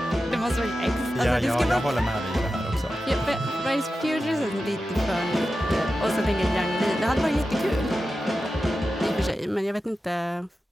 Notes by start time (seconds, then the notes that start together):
Already playing: E2 E3 D5
0.11 E3 E4 B4, kick, snare, ride
0.31 E2 G4, ride
0.48 B2 B3 E4, kick, ride
0.68 ride
0.86 kick, snare, ride
1.05 ride
1.23 E2, kick, ride
1.42 E2 E3, ride
1.60 B2 B3 B5, kick, snare, ride
1.78 E5, ride
1.97 A2 A3 B5, kick, ride
2.15 C3 C4 E5, ride
2.32 A2 B5, kick, snare, ride
2.53 A2 E5, ride
2.72 B5, kick, ride
2.89 A2 A3 E5, ride
3.09 A3 A4 E5, kick, snare, ride
3.28 A2, ride
3.47 E3 E4
4.03 C3 C4
4.21 A2 A3
4.40 G2 G3
4.58 A2 A3
4.76 G2 G3
4.94 D3 A3 D4, kick, snare, crash
5.12 D3 A3 D4 A4, ride
5.32 D3 A3 D4 B4, snare, ride
5.50 D3 A3 D4 D5, ride
5.60 kick
5.70 D3 A3 D4, kick, snare, ride
5.88 D3 A3 D4 A4, kick, ride
6.06 D3 A3 D4 E4, snare, ride
6.24 D3 A3 D4 A4, kick, ride
6.42 D3 A3 D4, kick, snare, ride
6.60 D3 A3 D4, ride
6.79 D3 A3 D4, snare, ride
6.97 D3 A3 D4, ride
7.07 kick
7.16 D3 A3 D4, kick, snare, ride
7.33 D3 A3 D4, kick, ride
7.52 F2 C3 F3, snare, ride
7.71 G#2 D#3 G#3, kick, ride
7.90 D3 A3 D4, snare, crash
8.07 D3 A3 D4, ride
8.25 D3 A3 D4, snare, ride
8.45 D3 A3 D4, ride
8.54 kick
8.63 D3 A3 D4, kick, snare, ride
8.82 D3 A3 D4, kick, ride
9.00 D3 A3 D4, snare, ride
9.18 D3 A3 D4, kick, ride